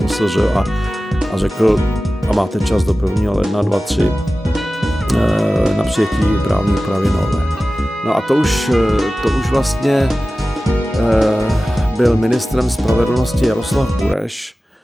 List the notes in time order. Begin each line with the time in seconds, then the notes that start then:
Already playing: G#3 B3 F#4 B4
0.00 C#2 B3 F#4 G#4 A#4, kick, closed hi-hat
0.10 B4, snare, clap, closed hi-hat
0.28 closed hi-hat
0.38 B1 B3 F#4 G#4 A#4, kick, snare, open hi-hat
0.56 G#4, kick, closed hi-hat
0.65 G#1 F#4, closed hi-hat
0.84 B3 F#4 G#4 A#4, closed hi-hat
0.94 closed hi-hat
1.11 G#1 F#4, kick, closed hi-hat
1.22 D#4, snare, clap, closed hi-hat
1.40 F#1, closed hi-hat
1.49 B3 D#4 F#4 G#4 A#4, open hi-hat
1.68 G1, snare, closed hi-hat
1.77 G#1 G#3 A#3 B3 F#4 G#4 A#4, kick, closed hi-hat
1.84 B3
1.96 closed hi-hat
2.05 kick, closed hi-hat
2.22 G#1 B3 F#4 G#4 A#4, kick, closed hi-hat
2.33 snare, clap, closed hi-hat
2.51 closed hi-hat
2.60 C#2 B3 F#4 G#4 A#4, kick, open hi-hat
2.78 kick, closed hi-hat
2.88 B1, kick, closed hi-hat
3.06 B3 F#4 G#4 A#4, closed hi-hat
3.16 B5, kick, closed hi-hat
3.34 G#1, closed hi-hat
3.44 G#5, snare, clap, closed hi-hat
3.62 G#2, closed hi-hat
3.71 B3 F#4 G#4 A#4 D#5, open hi-hat
3.90 C2, snare, closed hi-hat
3.99 C#2 E3 C#4 D#4 E4 B4 C#5 D#5 B5 D#6, kick, closed hi-hat
4.18 closed hi-hat
4.27 kick, closed hi-hat
4.45 E2 C#4 D#4 E4 B4, kick, closed hi-hat
4.55 B4, snare, clap, closed hi-hat
4.73 closed hi-hat
4.82 D#2 C#4 D#4 E4 B4, kick, snare, open hi-hat
5.01 G#4, kick, closed hi-hat
5.10 C#2 F#4, closed hi-hat
5.28 C#4 D#4 E4 B4, closed hi-hat
5.39 E4, closed hi-hat
5.56 C#2, kick, closed hi-hat
5.66 B1, snare, clap, closed hi-hat
5.84 B1, closed hi-hat
5.94 C#4 D#4 E4 F#4 B4, open hi-hat
6.12 C2, snare, closed hi-hat
6.21 C#2 E3 C#4 D#4 E4 G#4 B4, kick, closed hi-hat
6.40 closed hi-hat
6.49 kick, closed hi-hat
6.67 C#2 C#4 D#4 E4 B4, kick, closed hi-hat
6.77 snare, clap, closed hi-hat
6.95 closed hi-hat
7.05 E2 C#4 D#4 E4 B4, kick, snare, open hi-hat
7.23 kick, closed hi-hat
7.32 D#2, kick, closed hi-hat
7.51 C#4 D#4 E4 B4, closed hi-hat
7.57 G4, kick
7.61 G#4, closed hi-hat
7.78 C#2, closed hi-hat
8.17 B4
8.34 C#4 D#4 E4 B4
8.43 G#1 G#3 B3 F#4 G#4 A#4 F#5 G#5 A#5, kick, closed hi-hat, crash, tambourine
8.62 closed hi-hat
8.72 G#4, kick, closed hi-hat, tambourine
8.89 F#1, kick, closed hi-hat
8.99 F#4, snare, clap, closed hi-hat, tambourine
9.17 G#1 B3 F#4 G#4 A#4, closed hi-hat
9.27 G#1, kick, snare, open hi-hat, tambourine
9.45 kick, closed hi-hat
9.55 G#1 D#4, closed hi-hat
9.73 closed hi-hat
9.83 E4, closed hi-hat, tambourine
10.00 kick, closed hi-hat
10.10 F#1 D#4, snare, clap, closed hi-hat, tambourine
10.29 closed hi-hat
10.38 G1 B3 F#4 G#4 A#4, open hi-hat, tambourine
10.56 snare, closed hi-hat
10.65 G#1 G#3 B3 D#4 F#4 G#4 A#4, kick, closed hi-hat, tambourine
10.85 closed hi-hat
10.94 kick, closed hi-hat, tambourine
11.12 F#1, kick, closed hi-hat
11.22 snare, clap, closed hi-hat, tambourine
11.39 G#1 B3 F#4 G#4 A#4, closed hi-hat
11.49 G#1 A#5, kick, open hi-hat, tambourine
11.67 G#5, kick, closed hi-hat
11.77 G#1 F#5, kick, closed hi-hat
11.96 G#5, closed hi-hat
12.05 G#2, kick, closed hi-hat, tambourine
12.23 F#5, closed hi-hat
12.33 D#5, snare, clap, closed hi-hat, tambourine
12.51 G#1, closed hi-hat
12.61 B1, open hi-hat, tambourine
12.78 C2, snare, closed hi-hat
12.88 C#2 E3 C#4 D#4 E4 B4 C#5 D#5 B5 D#6, kick, closed hi-hat, tambourine
13.07 closed hi-hat
13.16 kick, closed hi-hat, tambourine
13.34 B1, kick, closed hi-hat
13.44 snare, clap, closed hi-hat, tambourine
13.61 C#2 C#4 D#4 E4 B4, closed hi-hat
13.71 C#2 C#4, kick, snare, open hi-hat, tambourine
13.89 C#4, kick, closed hi-hat
13.99 C#2 E4, closed hi-hat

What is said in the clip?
OSŘ a, a řekl, a máte čas do 1. ledna 2-3 eh, na přijetí právní úpravy nové. No a to už, to už vlastně eh, byl ministrem spravedlnosti Jaroslav Bureš.